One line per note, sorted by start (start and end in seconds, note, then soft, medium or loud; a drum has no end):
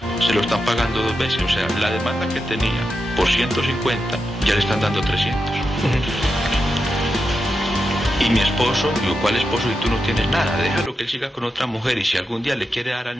0.00 0.10 F1 loud
0.00 0.45 A#2 medium
0.00 0.77 A#2 medium
0.00 0.46 F3 medium
0.00 0.77 F3 medium
0.00 0.46 A#3 medium
0.00 0.48 A#3 medium
0.00 0.47 D4 medium
0.00 0.44 F4 medium
0.00 0.47 F4 medium
0.00 0.46 A#4 loud
0.00 0.45 F5 loud
0.17 0.64 A#1 medium
0.17 ride medium
0.47 0.75 A#2 medium
0.47 0.75 F3 medium
0.47 0.77 A#3 medium
0.47 0.77 D4 medium
0.47 0.79 F4 medium
0.47 0.76 F4 medium
0.47 0.76 A#4 medium
0.47 0.79 F5 medium
0.47 ride medium
0.77 1.25 F1 loud
0.77 1.38 F2 medium
0.77 1.06 F2 medium
0.77 1.06 C3 medium
0.77 1.39 C3 medium
0.77 1.09 F3 medium
0.77 1.07 F3 loud
0.77 1.08 G#3 loud
0.77 1.08 C4 medium
0.77 1.06 F4 loud
0.77 1.07 G4 medium
0.77 1.09 G5 medium
0.77 kick loud
0.77 ride medium
1.08 1.36 F2 medium
1.08 1.36 C3 medium
1.08 1.37 F3 medium
1.08 1.37 G#3 medium
1.08 1.39 C4 medium
1.08 1.39 F4 medium
1.08 1.38 G4 medium
1.08 1.38 G5 medium
1.08 ride medium
1.38 1.66 F2 medium
1.38 2.33 F2 medium
1.38 1.66 C3 medium
1.38 1.69 F3 medium
1.38 1.68 G#3 medium
1.38 1.68 C4 medium
1.38 1.68 F4 medium
1.38 1.67 F4 medium
1.38 1.71 F5 medium
1.38 kick medium
1.38 ride medium
1.68 2.28 F2 medium
1.68 2.59 F2 medium
1.68 2.28 C3 medium
1.68 2.59 C3 medium
1.68 2.28 F3 loud
1.68 2.30 F3 medium
1.68 2.30 G#3 medium
1.68 2.29 C4 medium
1.68 2.34 C4 medium
1.68 2.28 F4 medium
1.68 2.34 C5 medium
1.68 snare loud
1.68 ride loud
2.00 ride medium
2.29 2.57 F2 medium
2.29 2.57 C3 medium
2.29 2.59 F3 medium
2.29 2.59 G#3 medium
2.29 2.58 C4 medium
2.29 2.58 F4 medium
2.29 ride medium
2.59 2.84 A#1 loud
2.59 2.88 A#2 medium
2.59 2.88 F3 medium
2.59 2.89 A#3 loud
2.59 2.89 D4 medium
2.59 2.92 D5 medium
2.59 kick loud
2.59 ride loud
2.90 3.14 A#1 loud
2.90 3.17 A#2 medium
2.90 3.18 F3 medium
2.90 3.19 G4 medium
2.90 3.21 G5 loud
2.90 ride medium
3.20 3.44 A#1 medium
3.20 3.48 A#2 medium
3.20 3.48 F3 medium
3.20 3.43 F4 medium
3.20 3.42 F5 medium
3.20 kick medium
3.20 ride medium
3.44 3.51 D#5 medium
3.50 3.75 F1 loud
3.50 4.09 A#2 medium
3.50 4.10 F3 medium
3.50 4.10 A#3 medium
3.50 4.09 F4 medium
3.50 4.08 F5 medium
3.50 snare loud
3.50 ride loud
3.81 4.28 A#1 medium
3.81 ride medium
4.11 4.39 A#2 medium
4.11 4.39 F3 medium
4.11 ride medium
4.42 4.89 G1 loud
4.42 4.70 G2 medium
4.42 4.71 D3 medium
4.42 4.71 G3 loud
4.42 5.60 G4 medium
4.42 5.60 G5 loud
4.42 kick loud
4.42 ride medium
4.72 5.00 G2 medium
4.72 5.00 D3 medium
4.72 ride medium
5.03 5.96 G2 medium
5.03 5.30 G2 medium
5.03 5.30 D3 medium
5.03 kick medium
5.03 ride medium
5.33 5.91 G2 medium
5.33 5.92 D3 medium
5.33 5.92 G3 loud
5.33 kick medium
5.63 kick medium
5.78 snare medium
5.93 6.21 G2 medium
5.93 6.21 D3 medium
5.93 kick loud
6.08 snare medium
6.22 6.47 G1 loud
6.22 6.83 G2 medium
6.22 6.84 D3 medium
6.22 6.56 G3 medium
6.22 6.54 A#3 medium
6.22 7.11 A#3 medium
6.22 6.54 D4 loud
6.22 6.53 G4 loud
6.22 7.17 A#4 medium
6.22 kick loud
6.22 crash loud
6.53 7.48 G1 medium
6.53 6.82 G2 loud
6.53 6.83 D3 loud
6.53 6.84 G3 medium
6.53 6.84 A#3 medium
6.53 6.86 D4 medium
6.53 6.86 G4 medium
6.53 kick medium
6.53 ride medium
6.84 7.13 G2 medium
6.84 7.14 D3 medium
6.84 7.15 G3 medium
6.84 7.14 A#3 medium
6.84 7.14 D4 medium
6.84 7.14 G4 medium
6.84 ride medium
7.13 8.04 G2 medium
7.13 8.04 D3 medium
7.13 7.77 G3 medium
7.13 7.75 A#3 medium
7.13 7.75 D4 medium
7.13 8.01 F4 medium
7.13 7.74 G4 loud
7.13 8.00 F5 loud
7.13 snare loud
7.13 ride loud
7.44 7.74 G2 medium
7.44 7.74 D3 medium
7.44 7.78 G3 medium
7.44 7.76 G3 medium
7.44 7.76 A#3 medium
7.44 7.76 D4 medium
7.44 7.75 G4 medium
7.44 ride medium
7.74 7.98 G2 medium
7.74 8.03 G2 loud
7.74 8.03 D3 loud
7.74 8.06 G3 medium
7.74 8.04 A#3 medium
7.74 8.07 D4 medium
7.74 8.07 G4 medium
7.74 ride medium
8.04 8.29 C1 loud
8.04 8.65 C2 medium
8.04 8.64 G2 medium
8.04 8.36 C3 medium
8.04 8.36 G3 loud
8.04 8.34 D4 loud
8.04 8.92 D#4 medium
8.04 8.96 D#5 medium
8.04 kick loud
8.04 ride loud
8.35 8.95 G1 medium
8.35 8.64 C2 loud
8.35 8.65 G2 loud
8.35 8.65 C3 medium
8.35 8.67 G3 medium
8.35 8.67 D4 medium
8.35 kick medium
8.35 ride medium
8.65 8.95 C2 medium
8.65 8.96 G2 medium
8.65 8.96 C3 medium
8.65 8.95 G3 medium
8.65 8.94 D4 medium
8.65 ride medium
8.95 9.66 C1 loud
8.95 9.85 C2 medium
8.95 9.84 G2 medium
8.95 9.57 C3 medium
8.95 9.56 G3 medium
8.95 9.54 D4 medium
8.95 9.61 D4 medium
8.95 9.60 D5 loud
8.95 snare loud
8.95 ride loud
9.25 9.54 C2 medium
9.25 9.84 G2 medium
9.25 9.55 G2 medium
9.25 9.57 C3 medium
9.25 9.56 C3 medium
9.25 9.56 G3 medium
9.25 9.55 D4 medium
9.25 ride medium
9.55 9.84 C2 medium
9.55 9.85 G2 medium
9.55 9.86 C3 medium
9.55 9.85 G3 medium
9.55 9.84 D4 medium
9.55 ride medium
9.84 10.10 G1 loud
9.84 10.46 G2 loud
9.84 10.47 D3 medium
9.84 10.18 G3 loud
9.84 10.17 B3 loud
9.84 10.73 D4 medium
9.84 10.16 D4 loud
9.84 10.15 G4 loud
9.84 10.72 D5 medium
9.84 kick loud
9.84 ride loud
10.16 10.86 G1 medium
10.16 10.46 G2 loud
10.16 10.46 D3 loud
10.16 10.46 G3 medium
10.16 10.47 B3 medium
10.16 10.48 D4 medium
10.16 10.48 G4 medium
10.16 kick medium
10.16 ride medium
10.47 10.76 G2 medium
10.47 10.76 D3 medium
10.47 10.77 G3 medium
10.47 10.77 B3 medium
10.47 10.76 D4 medium
10.47 10.76 G4 medium
10.47 ride medium
10.75 10.86 D3 medium
10.75 10.86 G3 medium
10.75 10.86 B3 medium
10.75 10.86 D4 medium
10.75 10.86 G4 medium
10.75 10.86 G5 loud
10.75 snare loud
10.75 ride loud
10.79 10.86 G2 medium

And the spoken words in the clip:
se lo están pagando dos veces, o sea, la demanda que tenía por 150 ya le están dando 300. Y mi esposo, digo, ¿cuál esposo si tú no tienes nada? Déjalo que él siga con otra mujer y si algún día le quiere dar al